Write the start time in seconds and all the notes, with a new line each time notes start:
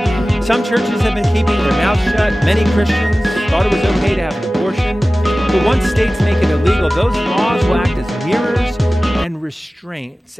Already playing: G#3 G#4 B4 F5
0.06 G#1 F#3, closed hi-hat
0.18 high bongo, high conga
0.29 G#1 G#3, kick, closed hi-hat
0.41 high bongo
0.53 snare, closed hi-hat
0.65 closed hi-hat
0.76 snare, closed hi-hat, high bongo, high conga
0.89 snare
1.00 B3, kick, closed hi-hat, high bongo
1.24 D#2, closed hi-hat
1.36 closed hi-hat, high bongo
1.47 B1 G#3 D#6, snare, closed hi-hat, high conga
1.59 C#4, snare, high bongo
1.71 B3, snare, closed hi-hat
1.83 snare, low conga
1.95 F#3, kick, closed hi-hat, high bongo
2.06 G#6, snare, high conga
2.18 G#3, kick, closed hi-hat, high bongo
2.30 snare
2.42 D#2, snare, closed hi-hat
2.54 snare, high bongo
2.66 snare, open hi-hat, high conga
2.77 high bongo
2.89 B3 A#6, snare, open hi-hat
3.13 B1, kick, closed hi-hat, high bongo
3.25 G#6, snare, open hi-hat
3.36 G#3 G#6, high bongo, high conga
3.48 C#4, kick, closed hi-hat
3.60 B3, kick, closed hi-hat
3.71 snare, closed hi-hat, high bongo, low conga
3.84 G#1 F#3, snare, closed hi-hat
3.90 snare, closed hi-hat
3.96 snare, closed hi-hat, high bongo, high conga
4.01 snare, closed hi-hat
4.07 G#1 G#3 D#5, kick, closed hi-hat
4.20 high bongo
4.31 snare, closed hi-hat
4.43 closed hi-hat, high bongo
4.54 snare, closed hi-hat, high conga
4.66 snare
4.78 B3, kick, closed hi-hat, high bongo
5.02 D#2, closed hi-hat, high bongo
5.14 closed hi-hat
5.25 B1 G#3 D#6, snare, closed hi-hat, high conga
5.37 C#4, snare, high bongo
5.49 B3, snare, closed hi-hat
5.61 snare, high bongo, low conga
5.72 F#3, kick, closed hi-hat
5.84 G#6, snare, high conga
5.96 G#3, kick, closed hi-hat, high bongo
6.08 snare
6.20 D#2, snare, closed hi-hat, high bongo
6.32 snare
6.43 snare, open hi-hat, high conga
6.56 high bongo
6.67 B3 F6, kick, closed hi-hat
6.79 high bongo
6.90 B1 B5, closed hi-hat
7.02 kick
7.14 G#3, closed hi-hat, high bongo, high conga
7.26 C#4, snare
7.38 B3, snare, closed hi-hat, high bongo
7.49 low conga
7.61 G#1 F#3, closed hi-hat
7.73 high bongo, high conga
7.85 G#1 G#3, kick, closed hi-hat
7.97 high bongo
8.09 snare, closed hi-hat
8.21 closed hi-hat
8.32 snare, closed hi-hat, high bongo, high conga
8.44 snare
8.56 B3, kick, closed hi-hat, high bongo
8.79 D#2, closed hi-hat
8.92 closed hi-hat, high bongo
9.03 B1 G#3 D#6, snare, closed hi-hat, high conga
9.15 C#4, snare, high bongo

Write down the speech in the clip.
Some churches have been keeping their mouths shut. Many Christians thought it was okay to have an abortion. But once states make it illegal, those laws will act as mirrors and restraints.